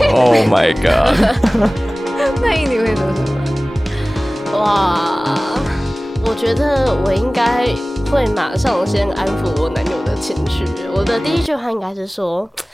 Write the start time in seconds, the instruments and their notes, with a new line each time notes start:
Already playing: analog synth bass G#1, string section F#3 G#3 C4, tine electric piano C4 D#4 F#4 A#4 C5
0.16 snare, closed hi-hat
0.26 snare, closed hi-hat
0.45 analog synth bass G#2, tine electric piano C4 D#4 F#4 A#4, closed hi-hat
0.56 closed hi-hat
0.76 analog synth bass F1, closed hi-hat
0.86 analog synth bass F#1, string section F#3 C#4 F4 G#4 A#4, kick, closed hi-hat
1.07 closed hi-hat
1.17 closed hi-hat
1.36 kick, closed hi-hat
1.46 analog synth bass F#1, snare, closed hi-hat
1.66 closed hi-hat
1.76 tine electric piano C#4 F4 G#4 A#4, kick, closed hi-hat
1.96 closed hi-hat
2.06 tine electric piano C#4 F4 G#4 A#4, closed hi-hat
2.26 analog synth bass F1, closed hi-hat
2.36 analog synth bass F1, tine electric piano C#4 F4 G#4 A#4, kick, closed hi-hat
2.56 kick, snare, closed hi-hat
2.66 snare, closed hi-hat
2.85 analog synth bass F#1, tine electric piano C#4 F4 G#4 C#5, closed hi-hat
2.96 analog synth bass C#2, string section C#3 G#3 C4 D#4, tine electric piano D#4 F4 G#4 C5, closed hi-hat
3.16 analog synth bass C2, closed hi-hat
3.26 analog synth bass C#2, closed hi-hat
3.46 closed hi-hat
3.56 closed hi-hat
3.76 kick, closed hi-hat
3.86 analog synth bass G#1, snare, closed hi-hat
4.05 closed hi-hat
4.16 tine electric piano D#4 F4 G#4 C#5, kick, snare, open hi-hat
4.36 closed hi-hat
4.46 tine electric piano D#4 F4 G#4 A#4, snare, closed hi-hat
4.66 analog synth bass C#2, snare, closed hi-hat
4.75 analog synth bass C#2, tine electric piano D#4 F4 G#4 C5, snare, closed hi-hat
4.96 snare, closed hi-hat
5.06 closed hi-hat
5.25 analog synth bass C#3, tine electric piano D#4 F4 G#4 C5, closed hi-hat
5.36 snare, open hi-hat
5.56 analog synth bass F1, snare, closed hi-hat
5.66 analog synth bass F#1, tine electric piano C#4 F4 G#4 A#4, kick, closed hi-hat, crash
5.86 closed hi-hat
5.96 closed hi-hat
6.16 analog synth bass F#1, kick, closed hi-hat
6.26 analog synth bass F#2, tine electric piano C#4 F4 G#4 C5, snare, closed hi-hat
6.46 analog synth bass F#2, closed hi-hat
6.57 kick, closed hi-hat
6.76 analog synth bass F#1, closed hi-hat
6.86 analog synth bass F#1, tine electric piano C#4 F4 G#4 A#4, closed hi-hat
7.06 closed hi-hat
7.16 kick, closed hi-hat
7.36 snare, closed hi-hat
7.46 analog synth bass A#1, tine electric piano C#4 F4 G#4 A#4, snare, closed hi-hat
7.66 analog synth bass A#1, closed hi-hat
7.76 open hi-hat
7.96 analog synth bass G1, closed hi-hat
8.06 analog synth bass G#1, tine electric piano C4 D#4 F#4 A#4, closed hi-hat
8.26 closed hi-hat
8.36 closed hi-hat
8.56 analog synth bass G#1, kick, closed hi-hat
8.66 analog synth bass G#2, tine electric piano C4 D#4 F#4 G#4, snare, closed hi-hat
8.86 analog synth bass G#2, closed hi-hat
8.96 kick, closed hi-hat
9.16 analog synth bass G#1, closed hi-hat
9.26 analog synth bass G#1, tine electric piano C4 D#4 F#4 A#4, closed hi-hat
9.46 closed hi-hat
9.56 tine electric piano C6, kick, closed hi-hat
9.76 tine electric piano A#5, kick, snare, closed hi-hat
9.86 tine electric piano C4 D#4 F#4 A#4 G#5, snare, closed hi-hat
10.06 analog synth bass G#2, tine electric piano F#5, kick, closed hi-hat
10.16 open hi-hat
10.36 analog synth bass D2, closed hi-hat
10.46 analog synth bass D#2, string section D#3 F#3 A#3 C#4 F5, tine electric piano C#4 F4 F#4 A#4, kick, closed hi-hat
10.66 closed hi-hat
10.77 closed hi-hat
10.96 analog synth bass D#2, kick, closed hi-hat
11.06 analog synth bass D#3, tine electric piano C#4 F4 F#4 A#4, snare, closed hi-hat
11.26 analog synth bass D#3, closed hi-hat
11.37 kick, closed hi-hat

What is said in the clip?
Oh my god！那印尼会说什么？哇，我觉得我应该会马上先安抚我男友的情绪。我的第一句话应该是说，